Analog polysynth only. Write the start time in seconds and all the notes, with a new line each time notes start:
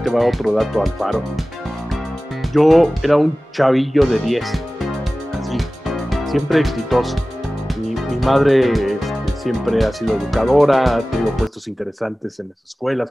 Already playing: C4 G#4 A#4 G5
0.60 C#4 F4 C5 D#5
1.52 C#4 F4 C5 F5
1.91 C4 G4 A#4 E5
2.70 D#4 G4 G#4 F5
4.01 C4 G4 G#4 A#4 D#5
4.41 C4 G4 G#4 A#4 D#5
4.80 C#4 F4 G#4 C5 D#5
5.85 C#4 F4 G#4 C5 D#5
6.12 C4 E4 G4 A#4 E5
6.51 C4 E4 G4 A#4 E5
6.91 C4 F4 G4 G#4 D#5
7.96 C4 F4 G4 G#4 D#5
8.22 C4 G4 G#4 A#4 D#5
8.62 C4 G4 G#4 A#4 C5
9.01 C#4 E4 G#4 C5 D#5
9.08 F4
9.94 D#5
10.07 F5
10.20 C#5
10.33 C4 E4 G4 A#4 E5
10.72 C4 E4 G4 A#4 E5
11.12 C4 F4 G4 G#4 D#5